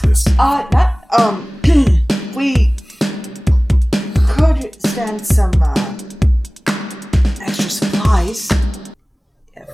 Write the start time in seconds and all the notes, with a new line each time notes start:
0.04 kick
0.27 kick, snare
0.72 kick
1.18 snare
1.64 kick
1.87 kick
2.10 snare
2.55 kick, closed hi-hat
2.78 closed hi-hat
2.90 closed hi-hat
3.01 snare, closed hi-hat
3.24 closed hi-hat
3.36 closed hi-hat
3.47 kick, closed hi-hat
3.70 kick, closed hi-hat
3.82 closed hi-hat
3.93 snare, closed hi-hat
4.16 kick, closed hi-hat
4.27 closed hi-hat
4.39 kick, closed hi-hat
4.61 closed hi-hat
4.73 closed hi-hat
4.84 snare, closed hi-hat
5.07 closed hi-hat
5.19 closed hi-hat
5.30 kick, closed hi-hat
5.53 kick, closed hi-hat
5.65 closed hi-hat
5.76 snare, closed hi-hat
5.99 closed hi-hat
6.10 closed hi-hat
6.22 kick, closed hi-hat
6.45 closed hi-hat
6.56 closed hi-hat
6.68 snare, clap, closed hi-hat
6.91 closed hi-hat
7.02 closed hi-hat
7.13 kick, snare, closed hi-hat
7.25 snare
7.36 closed hi-hat
7.48 snare, closed hi-hat
7.59 snare, closed hi-hat
7.82 snare, closed hi-hat
7.93 snare, closed hi-hat
8.05 kick, closed hi-hat, crash
8.16 closed hi-hat
8.28 closed hi-hat
8.40 closed hi-hat
8.51 kick, snare, clap, closed hi-hat
8.62 closed hi-hat
8.74 closed hi-hat
8.85 closed hi-hat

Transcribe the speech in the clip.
this. Uh, not um. we could stand some uh extra supplies.